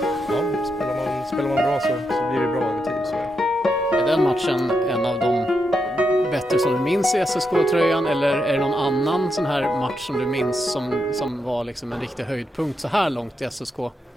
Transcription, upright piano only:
0.02 0.08 A#4 medium
0.29 0.77 G#4 medium
1.57 1.84 F5 loud
1.83 1.89 D#5 loud
2.09 2.36 B4 medium
2.36 2.84 A#4 medium
3.67 3.93 C#5 loud
3.92 4.72 D#5 loud
4.69 5.23 C#5 medium
5.21 5.57 F5 loud
5.72 5.78 C#5 medium
5.98 6.52 D#5 loud
6.50 6.62 C#5 medium
6.63 7.50 B4 medium
7.54 8.08 G#4 medium
8.04 8.32 B4 medium
8.29 8.57 C#5 medium
8.57 8.82 G#4 medium
8.83 9.32 G#4 medium
9.62 10.10 B4 medium
10.13 10.38 G#4 medium
10.38 10.92 F#4 medium
10.91 11.28 G#4 medium

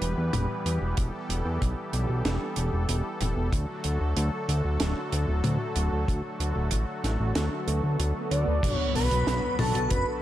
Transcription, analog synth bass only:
0.02 0.15 E1 medium
0.18 0.31 E2 medium
0.34 0.47 E1 loud
0.65 0.79 E2 loud
0.81 0.95 E1 medium
0.98 1.11 E1 loud
1.29 1.43 E1 medium
1.45 1.59 E2 medium
1.62 1.75 B1 loud
1.93 2.07 B1 loud
2.09 2.23 B1 medium
2.25 2.39 E1 loud
2.57 2.71 E1 medium
2.73 2.87 E1 medium
2.89 3.03 E1 loud
3.21 3.35 E1 loud
3.37 3.51 E1 medium
3.52 3.66 D2 loud
3.85 3.98 D2 medium
4.01 4.14 D2 medium
4.17 4.30 D2 loud
4.49 4.62 D2 medium
4.65 4.78 D2 medium
4.81 4.94 D1 loud
5.12 5.26 D2 medium
5.28 5.42 D1 medium
5.44 5.58 D2 loud
5.76 5.90 D1 loud
5.92 6.06 D2 medium
6.08 6.22 D2 loud
6.40 6.54 D2 medium
6.56 6.70 D1 medium
6.72 6.86 A1 loud
7.04 7.18 A1 medium
7.20 7.34 A1 medium
7.36 7.49 D2 loud
7.68 7.81 D2 medium
7.84 7.97 D2 medium
7.99 8.13 D2 loud
8.31 8.45 D2 medium
8.47 8.61 D2 medium
8.63 8.77 B1 loud
8.95 9.09 B1 medium
9.11 9.25 B1 medium
9.27 9.41 B1 loud
9.59 9.73 B1 loud
9.75 9.89 B1 medium
9.91 10.05 F#1 loud

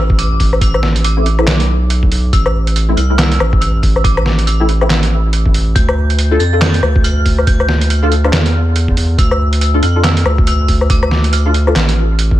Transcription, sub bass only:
0.00 0.60 A1 loud
0.61 1.46 A1 loud
1.47 2.10 B1 loud
2.11 2.32 B1 medium
2.33 2.96 A1 loud
2.97 3.39 C2 loud
3.40 4.03 A1 loud
4.04 4.89 A1 loud
4.90 5.74 A1 loud
5.76 6.39 D2 loud
6.40 6.81 F2 loud
6.83 7.46 D2 loud
7.47 8.31 D2 loud
8.33 8.96 E2 loud
8.97 9.17 E2 medium
9.18 9.81 D2 loud
9.83 10.24 F2 loud
10.26 10.89 D2 loud
10.90 11.74 D2 loud
11.76 12.36 A1 loud
12.36 12.39 G#1 loud

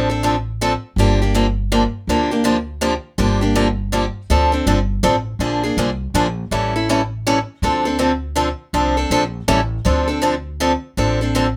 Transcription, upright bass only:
0.00 0.74 A1 medium
0.96 1.85 G1 medium
2.07 2.96 D2 medium
3.18 4.07 G1 medium
4.30 4.59 D2 medium
4.66 4.98 G1 medium
5.03 5.35 A1 medium
5.39 5.69 A#1 medium
5.77 6.09 C2 medium
6.14 6.46 A#1 medium
6.51 7.40 A1 medium
7.62 8.52 D2 medium
8.73 9.05 C2 medium
9.10 9.42 A#1 medium
9.48 9.78 A1 medium
9.85 10.75 D2 medium
10.97 11.57 A1 medium

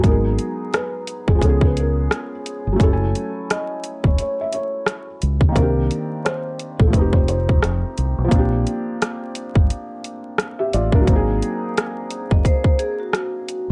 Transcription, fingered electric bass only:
0.04 0.37 G#1 medium
1.29 1.41 F#1 medium
1.42 2.07 C#2 medium
2.67 2.80 G1 medium
2.81 3.13 F#1 medium
4.05 4.18 E1 medium
5.23 5.55 C#2 medium
5.56 5.89 C2 medium
6.80 6.93 A#1 medium
6.94 7.59 F1 loud
7.64 7.83 F1 medium
7.98 8.17 C2 medium
8.18 8.31 B1 medium
8.32 8.65 A#1 medium
9.56 9.69 G1 medium
10.74 11.06 A1 medium
11.08 11.40 G#1 medium
12.32 12.45 F#1 medium

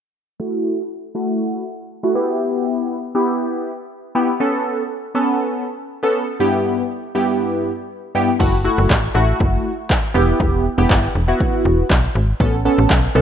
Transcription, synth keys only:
0.40 0.82 A3 medium
0.40 0.82 E4 medium
0.40 0.83 F#4 medium
1.15 1.64 A3 medium
1.15 1.64 E4 medium
1.15 1.64 F#4 medium
2.03 2.15 A3 medium
2.03 2.14 E4 medium
2.03 2.15 F#4 medium
2.15 2.95 B3 medium
2.15 2.95 E4 medium
2.15 2.96 G4 medium
3.15 3.71 B3 medium
3.15 3.71 E4 medium
3.15 3.71 G4 medium
4.15 4.30 B3 medium
4.15 4.30 E4 medium
4.15 4.30 G4 medium
4.40 4.82 B3 medium
4.40 4.83 C#4 medium
4.40 4.83 A4 medium
5.15 5.64 B3 medium
5.15 5.64 C#4 medium
5.15 5.64 A4 medium
6.03 6.24 B3 medium
6.03 6.24 C#4 medium
6.03 6.24 A4 medium
6.40 6.82 G2 medium
6.40 6.82 B3 medium
6.40 6.82 E4 medium
6.40 6.83 G4 medium
7.15 7.71 G2 medium
7.15 7.71 B3 medium
7.15 7.71 E4 medium
7.15 7.71 G4 medium
8.15 8.30 G2 medium
8.15 8.30 B3 medium
8.15 8.30 E4 medium
8.15 8.30 G4 medium
8.39 8.54 A3 medium
8.39 8.55 E4 medium
8.39 8.55 F#4 medium
8.64 8.93 A3 medium
8.64 8.93 E4 medium
8.64 8.93 F#4 medium
9.14 9.71 A3 medium
9.14 9.71 E4 medium
9.14 9.71 F#4 medium
10.14 10.65 B3 medium
10.14 10.65 E4 medium
10.14 10.65 G4 medium
10.78 11.06 B3 medium
10.78 11.06 E4 medium
10.78 11.06 G4 medium
11.28 11.84 B3 medium
11.28 11.84 E4 medium
11.28 11.84 F#4 medium
12.40 12.55 B3 medium
12.40 12.55 C#4 medium
12.40 12.55 A4 medium
12.65 12.93 B3 medium
12.65 12.93 C#4 medium
12.65 12.93 A4 medium
13.15 13.21 B3 medium
13.15 13.21 C#4 medium
13.15 13.21 A4 medium

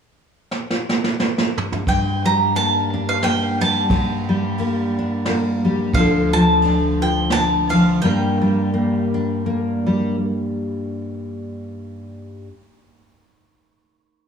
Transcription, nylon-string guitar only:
1.88 3.90 G2 medium
2.25 3.60 G3 soft
2.56 3.23 A#3 soft
2.94 4.98 D4 soft
3.24 4.58 A#3 soft
3.61 3.87 G3 soft
3.91 5.94 G2 medium
4.29 5.63 G3 medium
4.59 5.27 A#3 soft
4.99 5.98 D4 soft
5.28 5.95 A#3 soft
5.65 5.91 G3 medium
5.96 7.98 D3 medium
5.96 6.33 F3 soft
5.96 6.65 D4 soft
5.96 7.02 F4 medium
5.96 7.99 A4 medium
6.34 7.70 F3 medium
6.65 7.33 D4 soft
7.03 7.98 F4 soft
7.33 8.04 D4 soft
7.72 8.01 F3 medium
8.03 12.47 G2 medium
8.03 8.40 G3 soft
8.03 8.72 A#3 soft
8.03 9.13 D4 soft
8.03 10.17 A#4 medium
8.41 9.85 G3 soft
8.74 9.45 A#3 soft
9.14 12.47 D4 soft
9.46 12.47 A#3 soft
9.86 10.15 G3 soft

